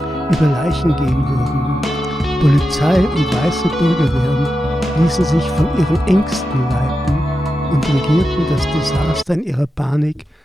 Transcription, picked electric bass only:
0.00 0.67 D2 medium
0.71 1.06 C#2 medium
1.08 2.16 D2 medium
2.20 2.91 D2 medium
2.95 4.04 D2 medium
4.07 4.61 D2 medium
4.64 5.17 C#2 medium
5.20 5.56 D2 medium
5.58 6.66 D2 medium
6.70 7.06 C#2 medium
7.08 8.16 D2 medium
8.20 8.91 D2 medium
8.96 9.23 D2 medium

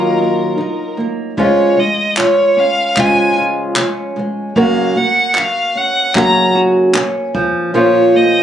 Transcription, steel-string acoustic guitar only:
0.00 0.57 D#3 medium
0.00 0.59 F#3 medium
0.00 0.59 A#3 medium
0.00 0.59 D#4 medium
0.00 0.61 F4 medium
0.58 0.90 D#3 medium
0.58 0.91 F#3 medium
0.97 1.30 D#3 soft
0.97 1.31 F#3 medium
1.38 1.76 C#3 medium
1.38 1.78 F3 medium
1.38 1.78 G#3 medium
1.38 1.78 C#4 medium
1.38 1.79 F4 medium
1.77 2.09 C#3 soft
1.77 2.11 F3 soft
2.17 2.49 C#3 soft
2.17 2.50 F3 medium
2.97 3.75 C#3 medium
2.97 3.77 F3 medium
2.97 3.77 G#3 medium
2.97 4.57 C#4 medium
2.97 3.78 F4 medium
3.77 4.09 C#3 medium
3.77 4.10 F3 medium
4.17 4.48 C#3 soft
4.17 4.50 F3 medium
4.56 4.94 F#2 medium
4.56 4.96 C#3 medium
4.56 4.97 F#3 medium
4.56 4.97 A#3 medium
4.56 4.97 C#4 medium
4.56 4.97 F#4 medium
4.95 5.28 F#2 soft
4.95 5.29 C#3 soft
4.95 5.29 F#3 soft
5.35 5.68 F#2 soft
5.35 5.68 C#3 soft
5.35 5.69 F#3 medium
6.15 6.93 F#2 medium
6.15 6.94 C#3 medium
6.15 6.95 F#3 medium
6.15 7.75 A#3 medium
6.15 7.75 C#4 medium
6.15 6.96 F#4 medium
6.94 7.27 F#2 medium
6.94 7.27 C#3 medium
6.94 7.28 F#3 medium
7.34 7.66 A#2 soft
7.34 7.68 F3 medium
7.74 8.42 A#2 medium
7.74 8.42 F3 medium
7.74 8.42 A#3 medium
7.74 8.42 C#4 medium
7.74 8.42 F4 medium

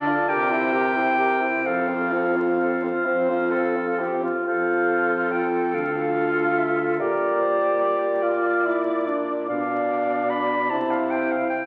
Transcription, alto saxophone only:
0.06 0.27 D5 medium
0.28 0.51 A#4 medium
0.50 0.74 C5 medium
0.73 0.97 A#4 medium
0.96 1.18 C5 soft
1.18 1.43 A#4 soft
1.42 1.65 C5 soft
1.65 1.91 A4 soft
1.90 2.15 C5 soft
2.13 2.39 A4 soft
2.37 2.59 C5 soft
2.59 2.84 A4 soft
2.83 3.05 C5 soft
3.06 3.52 C5 medium
3.50 4.00 A4 medium
3.99 4.31 G4 soft
4.44 6.95 A4 soft
6.97 7.41 A#4 soft
7.40 7.81 C5 soft
7.80 9.48 D5 soft
9.49 10.70 D5 soft
10.69 11.61 C5 soft

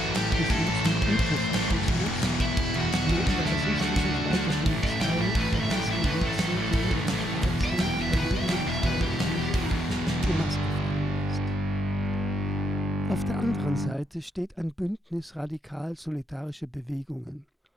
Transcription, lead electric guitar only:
0.00 0.14 F#4 medium
0.00 0.16 F#5 medium
0.17 0.32 G4 medium
0.17 0.32 G5 medium
0.33 0.50 G4 medium
0.33 0.51 G5 medium
0.50 0.83 A4 medium
0.50 0.86 A5 loud
0.87 1.68 C5 medium
0.87 1.68 C6 medium
2.42 2.74 E4 medium
2.42 2.75 E5 loud
2.77 3.25 F#4 medium
2.77 3.26 F#5 loud
3.27 3.43 F#4 medium
3.27 3.45 F#5 loud
3.45 3.77 E4 medium
3.45 3.77 E5 loud
3.79 4.45 F#4 medium
3.79 4.45 F#5 loud
4.84 5.01 E5 loud
5.01 5.18 G5 medium
5.22 5.37 E5 medium
5.36 5.53 B4 medium
5.54 5.71 E5 loud
5.72 5.88 G5 medium
5.91 6.07 E5 medium
6.05 6.22 B4 medium
6.26 6.92 A4 loud
7.65 7.80 E5 loud
7.81 7.97 G5 medium
8.02 8.17 E5 medium
8.17 8.32 B4 loud
8.35 8.50 E5 loud
8.52 8.67 G5 medium
8.67 8.84 E5 medium
8.86 9.01 B4 medium
9.02 9.70 G4 medium

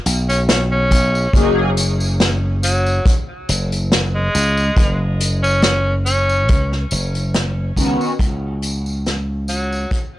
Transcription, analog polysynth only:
1.34 1.70 F#3 medium
1.34 1.70 A#3 medium
1.34 1.70 D#4 medium
1.34 1.70 G#4 loud
7.76 8.12 D#3 medium
7.76 8.13 B3 medium
7.76 8.13 C#4 medium
7.76 8.13 F#4 medium

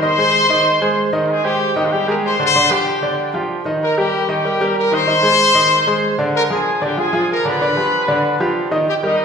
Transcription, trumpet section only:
0.00 1.09 C5 loud
0.00 1.09 C6 medium
1.26 1.44 G#4 medium
1.26 1.29 A#4 medium
1.31 1.45 G#5 medium
1.45 1.75 G4 medium
1.45 1.76 G5 medium
1.76 1.82 G4 medium
1.76 1.83 G5 medium
1.84 1.90 F4 medium
1.90 2.08 G4 medium
1.90 2.08 G5 medium
2.08 2.15 A#4 medium
2.08 2.16 A#5 medium
2.23 2.43 C5 medium
2.23 2.44 C6 medium
2.45 2.69 C5 loud
2.45 2.70 C6 medium
2.71 3.39 G4 medium
2.71 3.39 G5 medium
3.82 3.96 A#4 medium
3.82 3.97 A#5 medium
3.98 4.28 G4 medium
3.98 4.29 G5 medium
4.29 4.73 G4 medium
4.29 4.74 G5 medium
4.78 4.93 A#4 medium
4.78 4.93 A#5 medium
4.93 6.19 C5 loud
4.93 6.20 C6 medium
6.35 6.42 A#4 loud
6.35 6.42 A#5 medium
6.52 6.80 G#4 medium
6.52 6.80 G#5 medium
6.83 6.98 G4 medium
6.83 6.98 G5 medium
6.99 7.30 G#4 medium
6.99 7.30 G#5 medium
7.31 7.45 A#4 medium
7.31 7.45 A#5 medium
7.47 8.57 B4 medium
7.47 8.57 B5 medium
8.89 8.96 G4 medium
8.89 8.96 G5 medium
9.04 9.25 D#4 medium
9.04 9.25 D#5 medium

